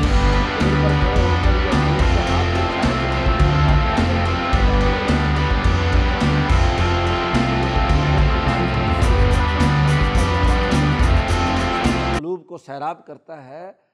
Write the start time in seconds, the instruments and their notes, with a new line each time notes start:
0.03 picked electric bass G1, overdriven electric guitar G3 B3 D4, kick, crash
0.08 overdriven electric guitar B4
0.31 overdriven electric guitar G3 B3 D4, crash
0.35 overdriven electric guitar B4
0.46 overdriven electric guitar B3 D4 B4
0.59 picked electric bass D2, overdriven electric guitar G3 B3 D4, snare, crash
0.63 overdriven electric guitar B4
0.87 overdriven electric guitar G3 B3 D4 B4, crash
1.01 overdriven electric guitar B3 B4, kick
1.06 overdriven electric guitar D4
1.15 picked electric bass F2, kick, crash
1.28 overdriven electric guitar B3 B4
1.33 overdriven electric guitar D4
1.43 overdriven electric guitar G3 B3 D4 B4, kick, crash
1.56 overdriven electric guitar B3 B4
1.61 overdriven electric guitar D4
1.69 overdriven electric guitar G3 B3 D4, snare, crash
1.73 picked electric bass D2, overdriven electric guitar B4
1.84 overdriven electric guitar B3 D4 B4
1.97 picked electric bass F1, overdriven electric guitar F3 A3 C4, kick, crash
2.01 overdriven electric guitar F4 A4
2.26 picked electric bass F1, overdriven electric guitar F3 A3 C4 F4, crash
2.30 overdriven electric guitar A4
2.53 overdriven electric guitar A3 C4 F4, crash
2.57 overdriven electric guitar A4
2.69 overdriven electric guitar C4 F4 A4
2.81 picked electric bass C2, overdriven electric guitar F3 A3 C4 F4, snare, crash
2.85 overdriven electric guitar A4
3.09 overdriven electric guitar A3 C4 F4, crash
3.14 overdriven electric guitar A4
3.25 overdriven electric guitar F4 A4, kick
3.29 overdriven electric guitar C4
3.39 picked electric bass D2, kick, crash
3.53 overdriven electric guitar F4 A4
3.57 overdriven electric guitar C4
3.68 overdriven electric guitar A3 C4 F4, kick, crash
3.72 overdriven electric guitar A4
3.82 overdriven electric guitar F4 A4
3.86 overdriven electric guitar C4
3.97 picked electric bass F1, overdriven electric guitar F3 A3 C4 F4, snare, crash
4.01 overdriven electric guitar A4
4.10 overdriven electric guitar F4 A4
4.14 overdriven electric guitar C4
4.24 overdriven electric guitar A3 C4 F4, crash
4.29 overdriven electric guitar A4
4.51 picked electric bass G1, overdriven electric guitar G3 B3 D4, kick, crash
4.56 overdriven electric guitar B4
4.81 overdriven electric guitar G3 B3 D4, crash
4.85 overdriven electric guitar B4
4.94 overdriven electric guitar B3 D4 B4
5.08 picked electric bass D2, overdriven electric guitar G3 B3 D4, snare, crash
5.12 overdriven electric guitar B4
5.36 overdriven electric guitar G3 B3 D4 B4, crash
5.51 overdriven electric guitar B3 B4, kick
5.55 overdriven electric guitar D4
5.64 picked electric bass F2, kick, crash
5.79 overdriven electric guitar B3 B4
5.83 overdriven electric guitar D4
5.92 overdriven electric guitar G3 B3 D4 B4, kick, crash
6.07 overdriven electric guitar B3 D4 B4
6.20 picked electric bass D2, overdriven electric guitar G3 B3 D4, snare, crash
6.26 overdriven electric guitar B4
6.34 overdriven electric guitar B3 B4
6.39 overdriven electric guitar D4
6.48 picked electric bass F1, overdriven electric guitar F3 A3 C4 F4, kick, crash
6.52 overdriven electric guitar A4
6.76 picked electric bass F1, overdriven electric guitar F3 A3 C4 F4, crash
6.81 overdriven electric guitar A4
7.05 overdriven electric guitar A3 C4 F4, crash
7.09 overdriven electric guitar A4
7.20 overdriven electric guitar F4 A4
7.25 overdriven electric guitar C4
7.33 picked electric bass C2, overdriven electric guitar F3 A3 C4 F4, snare, crash
7.37 overdriven electric guitar A4
7.61 overdriven electric guitar A3 C4 F4, crash
7.65 overdriven electric guitar A4
7.74 overdriven electric guitar C4 F4 A4, kick
7.89 picked electric bass D2, kick, crash
8.04 overdriven electric guitar C4 F4 A4
8.17 overdriven electric guitar A3 C4 F4 A4, kick, crash
8.30 overdriven electric guitar F4 A4
8.35 overdriven electric guitar C4
8.44 picked electric bass C2, overdriven electric guitar F3 A3 C4 F4 A4, snare
8.60 overdriven electric guitar F4 A4, high tom
8.64 overdriven electric guitar C4
8.73 overdriven electric guitar A3 C4 F4, mid tom
8.77 overdriven electric guitar A4
8.88 floor tom
9.00 picked electric bass G1, overdriven electric guitar G3 B3 D4, kick, crash, shaker
9.05 overdriven electric guitar B4
9.19 shaker
9.27 overdriven electric guitar G3 B3 D4, crash
9.33 overdriven electric guitar B4, shaker
9.40 overdriven electric guitar B3 B4
9.45 overdriven electric guitar D4, shaker
9.55 picked electric bass D2, overdriven electric guitar G3 B3 D4
9.59 overdriven electric guitar B4, snare, crash, shaker
9.84 overdriven electric guitar G3 B3 D4, crash
9.88 overdriven electric guitar B4, shaker
9.99 overdriven electric guitar B3 B4, kick
10.03 overdriven electric guitar D4, shaker
10.14 picked electric bass F2, kick, crash, shaker
10.27 overdriven electric guitar B3 B4
10.32 overdriven electric guitar D4, shaker
10.41 overdriven electric guitar G3 B3 D4, kick, crash
10.46 overdriven electric guitar B4, shaker
10.56 overdriven electric guitar B3 B4
10.60 overdriven electric guitar D4, shaker
10.70 picked electric bass D2, overdriven electric guitar G3 B3 D4, snare, crash
10.74 overdriven electric guitar B4, shaker
10.85 overdriven electric guitar B3 B4
10.90 overdriven electric guitar D4, shaker
10.99 picked electric bass F1, overdriven electric guitar F3 A3 C4, kick, crash, shaker
11.03 overdriven electric guitar F4 A4
11.16 shaker
11.28 picked electric bass F1, overdriven electric guitar F3 A3 C4, crash, shaker
11.32 overdriven electric guitar F4 A4
11.46 shaker
11.56 overdriven electric guitar A3 C4 F4, crash, shaker
11.61 overdriven electric guitar A4
11.71 overdriven electric guitar C4 F4 A4, shaker
11.83 picked electric bass C2, overdriven electric guitar F3 A3 C4 F4, snare, crash, shaker
11.87 overdriven electric guitar A4
12.11 overdriven electric guitar A3 C4, crash, shaker
12.15 overdriven electric guitar F4